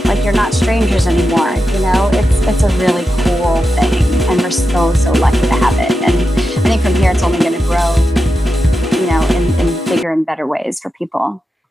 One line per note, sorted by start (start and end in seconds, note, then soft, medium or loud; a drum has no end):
0.00 0.78 C#4 loud
0.00 0.78 F#4 loud
0.00 0.78 A4 loud
0.00 0.78 B4 loud
0.00 0.78 D#5 loud
0.05 0.41 F#1 medium
0.05 snare loud
0.05 open hi-hat medium
0.15 snare medium
0.23 open hi-hat medium
0.33 snare loud
0.33 open hi-hat medium
0.42 snare soft
0.53 0.61 D#2 medium
0.53 open hi-hat medium
0.61 0.98 B1 loud
0.61 snare loud
0.61 open hi-hat medium
0.81 snare medium
0.81 open hi-hat medium
0.91 snare medium
0.99 1.16 B1 loud
0.99 2.29 C#4 loud
0.99 2.29 F#4 loud
0.99 2.29 A4 loud
0.99 2.29 B4 loud
0.99 2.29 D#5 loud
0.99 kick loud
0.99 open hi-hat loud
1.09 snare medium
1.18 1.27 A1 medium
1.18 snare medium
1.18 open hi-hat medium
1.28 snare soft
1.37 snare loud
1.37 open hi-hat medium
1.47 snare soft
1.56 1.95 F#1 medium
1.56 open hi-hat medium
1.67 snare soft
1.74 open hi-hat medium
1.94 2.30 B1 loud
1.94 snare medium
1.94 open hi-hat medium
2.05 closed hi-hat soft
2.12 snare loud
2.12 open hi-hat medium
2.23 kick loud
2.31 2.67 F#1 medium
2.31 kick loud
2.31 open hi-hat medium
2.41 snare soft
2.49 3.80 C#4 loud
2.49 3.80 F#4 loud
2.49 3.80 A4 loud
2.49 3.80 B4 loud
2.49 3.80 D#5 loud
2.49 open hi-hat medium
2.60 kick medium
2.68 2.78 A1 medium
2.68 snare soft
2.68 open hi-hat medium
2.79 snare soft
2.88 snare loud
2.88 open hi-hat medium
2.98 snare medium
3.07 3.25 F#1 medium
3.07 open hi-hat medium
3.18 snare soft
3.25 3.35 F#1 loud
3.25 snare loud
3.25 open hi-hat medium
3.36 snare soft
3.44 3.62 F#1 medium
3.44 open hi-hat medium
3.55 snare soft
3.63 4.00 B1 medium
3.63 open hi-hat medium
3.82 snare loud
3.82 open hi-hat medium
3.92 snare loud
3.92 open hi-hat medium
4.00 4.18 C#2 loud
4.00 5.31 C#4 loud
4.00 5.31 E4 loud
4.00 5.31 G#4 loud
4.00 5.31 B4 loud
4.00 5.31 D#5 loud
4.00 kick loud
4.00 open hi-hat medium
4.11 snare soft
4.20 4.29 B1 medium
4.20 snare medium
4.20 open hi-hat medium
4.30 snare soft
4.38 snare loud
4.38 open hi-hat medium
4.49 snare soft
4.57 4.97 G#1 medium
4.57 open hi-hat medium
4.68 snare soft
4.76 open hi-hat medium
4.95 5.32 C#2 loud
4.95 kick loud
4.95 open hi-hat medium
5.06 closed hi-hat soft
5.14 snare loud
5.14 open hi-hat medium
5.25 kick medium
5.33 5.70 G#1 medium
5.33 snare loud
5.33 open hi-hat medium
5.43 snare loud
5.43 open hi-hat medium
5.51 6.82 C#4 loud
5.51 6.82 E4 loud
5.51 6.82 G#4 loud
5.51 6.82 B4 loud
5.51 6.82 D#5 loud
5.51 snare loud
5.51 open hi-hat medium
5.61 snare loud
5.61 open hi-hat medium
5.70 5.80 B1 medium
5.70 snare soft
5.70 open hi-hat medium
5.81 snare soft
5.89 snare loud
5.89 open hi-hat medium
6.01 snare medium
6.07 6.45 G#1 medium
6.07 snare loud
6.07 open hi-hat medium
6.18 snare medium
6.27 open hi-hat medium
6.37 snare loud
6.37 open hi-hat medium
6.45 snare soft
6.56 6.64 F#2 medium
6.56 open hi-hat medium
6.65 7.02 C#2 loud
6.65 snare loud
6.65 open hi-hat medium
6.84 snare medium
6.84 open hi-hat medium
6.94 snare medium
7.02 7.20 C#2 loud
7.02 8.33 C#4 loud
7.02 8.33 E4 loud
7.02 8.33 G#4 loud
7.02 8.33 B4 loud
7.02 8.33 D#5 loud
7.02 kick loud
7.02 open hi-hat medium
7.13 snare medium
7.22 7.31 B1 medium
7.22 snare medium
7.22 open hi-hat medium
7.32 snare soft
7.40 snare loud
7.40 open hi-hat medium
7.51 snare soft
7.60 7.98 G#1 medium
7.60 open hi-hat medium
7.70 snare soft
7.78 open hi-hat medium
7.97 8.33 C#2 loud
7.97 kick loud
7.97 open hi-hat medium
8.07 closed hi-hat soft
8.16 snare loud
8.16 open hi-hat medium
8.26 kick medium
8.35 8.72 G#1 medium
8.35 open hi-hat medium
8.45 snare soft
8.54 open hi-hat medium
8.64 kick loud
8.72 8.82 B1 medium
8.72 snare soft
8.72 open hi-hat medium
8.83 snare soft
8.91 snare loud
8.91 open hi-hat medium
9.01 snare soft
9.10 9.47 G#1 medium
9.10 open hi-hat medium
9.21 snare soft
9.29 snare loud
9.29 open hi-hat medium
9.39 snare soft
9.48 9.60 E2 medium
9.48 open hi-hat medium
9.58 9.66 G#1 loud
9.58 snare soft
9.67 open hi-hat medium
9.86 snare soft
9.86 open hi-hat medium
9.96 snare medium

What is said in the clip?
Like you're not strangers anymore. You know, it's it's a really cool thing. And we're so, so lucky to have it. And I think from here it's only going to grow, you know, in, in bigger and better ways for people.